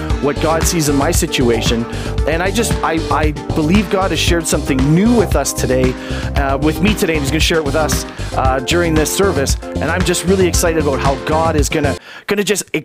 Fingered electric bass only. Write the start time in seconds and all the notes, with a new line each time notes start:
0.36 G1
0.49 D2
0.88 G1
1.01 G1
1.40 G1
1.53 G1
1.93 G1
2.06 G1
2.45 G1
2.58 D2
2.97 G1
3.10 G1
3.49 G1
3.62 G1
4.01 G1
4.14 G1
4.53 C2
4.66 G1
5.06 C2
5.19 C2
5.58 C2
5.71 C2
6.10 C2
6.23 C2
6.62 C2
6.75 G1
7.14 C2
7.27 C2
7.66 G1
7.80 C2
8.19 G1
8.32 G1
8.71 F2
8.84 C2
9.23 F2
9.36 F2
9.75 F2
9.88 F2
10.27 F2
10.41 F2
10.80 F2
10.93 C2
11.32 F2
11.45 F2
11.84 F2